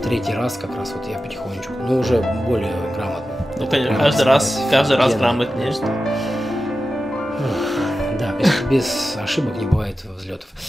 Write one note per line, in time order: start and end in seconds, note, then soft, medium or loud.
0.02 1.94 G1 medium
0.02 1.94 G2 medium
0.02 0.38 B4 medium
0.26 0.61 F5 medium
0.47 0.82 B4 medium
0.69 0.95 B3 medium
0.69 1.04 G4 medium
0.90 1.25 B4 medium
1.14 1.48 F5 medium
1.36 1.57 E5 medium
1.57 1.91 B4 medium
1.69 1.94 B3 medium
1.80 2.00 G4 medium
2.01 3.89 F1 medium
2.01 3.89 F2 medium
2.01 2.35 C5 medium
2.23 2.56 E5 loud
2.43 2.77 C5 medium
2.63 2.89 C4 medium
2.63 2.98 A4 medium
2.84 3.19 C5 medium
2.96 3.12 D4 medium
3.05 3.40 E5 medium
3.28 3.49 D5 medium
3.50 3.84 C5 medium
3.61 3.86 C4 medium
3.71 3.92 A4 medium
3.89 5.79 A1 medium
3.89 5.80 A2 medium
3.89 4.26 C5 medium
4.13 4.47 E5 loud
4.34 4.69 C5 medium
4.55 4.81 C4 medium
4.55 4.90 G4 medium
4.78 5.12 C5 medium
4.88 5.04 D4 medium
4.99 5.33 E5 medium
5.21 5.42 D5 medium
5.43 5.77 C5 medium
5.52 5.78 C4 medium
5.62 5.84 G4 medium
5.82 7.73 A1 medium
5.82 7.74 A2 loud
5.82 6.18 C5 medium
6.06 6.40 D5 loud
6.27 6.62 C5 medium
6.32 6.59 D4 medium
6.48 6.75 C4 medium
6.48 6.83 F4 medium
6.65 6.91 D4 medium
6.69 7.04 C5 medium
6.81 6.97 C4 medium
6.91 7.22 D4 medium
6.91 7.26 D5 medium
7.12 7.31 C5 medium
7.12 7.73 C6 medium
7.12 7.75 D6 medium
7.18 7.76 F6 medium
7.27 7.54 D4 medium
7.32 7.68 C5 medium
7.45 7.71 C4 medium
7.54 7.77 F4 medium
7.59 7.77 D4 medium
7.76 9.74 G1 loud
7.76 9.74 G2 loud
7.76 8.12 B4 medium
7.99 8.35 D5 loud
8.22 8.57 B4 medium
8.28 8.54 D4 medium
8.44 8.71 B3 medium
8.44 8.79 F4 medium
8.61 8.87 D4 medium
8.67 9.02 B4 medium
8.78 8.94 C4 medium
8.88 9.24 D5 medium
8.95 9.21 D4 medium
9.11 9.33 C5 medium
9.28 9.55 D4 medium
9.34 9.70 B4 medium
9.45 9.72 B3 medium
9.56 9.74 F4 medium
9.61 9.74 D4 medium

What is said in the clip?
Третий раз как раз вот я потихонечку, но уже более грамотно. Ну, Это конечно, каждый раз- каждый раз грамотнее. просто. Да, без, без ошибок не бывает взлетов.